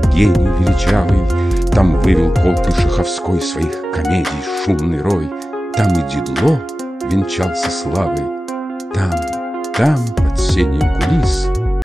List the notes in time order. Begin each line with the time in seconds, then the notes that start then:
0.03 F1 C4 C5, kick, closed hi-hat
0.24 F2 F4
0.35 D#1, kick, closed hi-hat
0.45 G#4
0.56 F2
0.67 F1 F5, kick, closed hi-hat
0.88 C4, clap, closed hi-hat
0.98 F2
1.09 G#1 F4, kick
1.30 F2 F4, closed hi-hat
1.51 F1, closed hi-hat
1.57 closed hi-hat
1.62 closed hi-hat
1.67 closed hi-hat
1.72 F1 C4, kick, closed hi-hat
1.93 F1 F4 G#4
2.04 F1, kick, closed hi-hat
2.14 G#4 A#4
2.36 F2 C5 F5, kick, closed hi-hat
2.57 D#1 C4, closed hi-hat
2.64 cross-stick, closed hi-hat
2.71 closed hi-hat
2.78 F1 F4, kick, closed hi-hat
2.99 F4
3.20 G#4
3.41 C#4, closed hi-hat
3.62 F#4, closed hi-hat
3.73 closed hi-hat
3.83 A#4
4.05 F#5, closed hi-hat
4.26 C#4, clap, closed hi-hat
4.47 F#4
4.57 closed hi-hat
4.68 F#4
4.79 closed hi-hat
5.10 C#4, closed hi-hat
5.31 F4
5.42 closed hi-hat
5.53 G#4
5.74 F5, closed hi-hat
5.79 closed hi-hat
5.84 closed hi-hat
5.90 closed hi-hat
5.95 C#4, closed hi-hat
6.16 F4
6.26 closed hi-hat
6.37 F4, clap
6.48 closed hi-hat
6.69 closed hi-hat
6.79 C4, closed hi-hat
7.01 F4, closed hi-hat
7.11 closed hi-hat
7.21 G#4
7.43 F5, closed hi-hat
7.64 C4, clap, closed hi-hat
7.85 F4
7.95 closed hi-hat
8.06 F4
8.17 closed hi-hat
8.48 C4, closed hi-hat
8.70 F4
8.80 closed hi-hat
8.91 G#4
9.12 F5, closed hi-hat
9.17 closed hi-hat
9.22 closed hi-hat
9.28 closed hi-hat
9.33 C4, closed hi-hat
9.54 F4
9.64 closed hi-hat
9.75 F4, clap
9.86 closed hi-hat
9.97 open hi-hat
10.07 closed hi-hat
10.17 F#1 C#4, kick, closed hi-hat
10.38 F#1 F#4, closed hi-hat
10.49 C#2, kick, closed hi-hat
10.60 A#4
10.81 F#1 F#5, kick, closed hi-hat
11.02 F#2 C#4, clap, closed hi-hat
11.13 F#1
11.23 F#1 F#4, kick
11.33 closed hi-hat
11.44 F#4
11.55 A#2, closed hi-hat
11.65 F#1